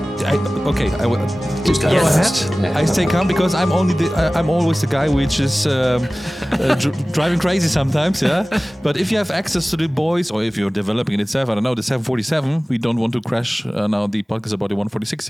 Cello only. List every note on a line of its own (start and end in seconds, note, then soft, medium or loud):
0.00 0.14 C2 medium
0.17 0.55 G2 medium
0.59 1.01 C2 loud
1.00 1.37 G2 loud
1.41 1.79 C2 medium
1.96 2.34 C2 loud
2.38 2.75 G2 medium
2.79 2.90 C2 loud
3.20 3.58 C2 loud
3.61 3.99 G2 medium
4.18 4.54 C#2 medium
4.58 4.95 G#2 medium
4.99 5.42 C#2 medium
5.41 5.78 G#2 medium
5.82 6.19 C#2 medium
6.38 6.74 C#2 medium
6.78 7.15 G#2 medium
7.20 7.62 C#2 loud
7.61 7.98 G#2 medium
8.02 8.39 C#2 medium
8.57 8.94 C2 medium
8.98 9.36 G2 medium
9.40 9.83 C2 loud
9.81 10.18 G2 medium
10.23 10.60 C2 medium
10.77 11.14 C2 medium
11.19 11.56 G2 medium
11.61 11.71 C2 medium
12.02 12.13 C2 medium
12.43 12.80 G2 medium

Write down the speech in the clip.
I, okay, I, just go ahead. Yeah. I stay calm because I'm only the I'm always the guy which is um, uh, dr- driving crazy sometimes. Yeah, but if you have access to the boys, or if you're developing it itself, I don't know the 747. We don't want to crash uh, now the podcast about the 146.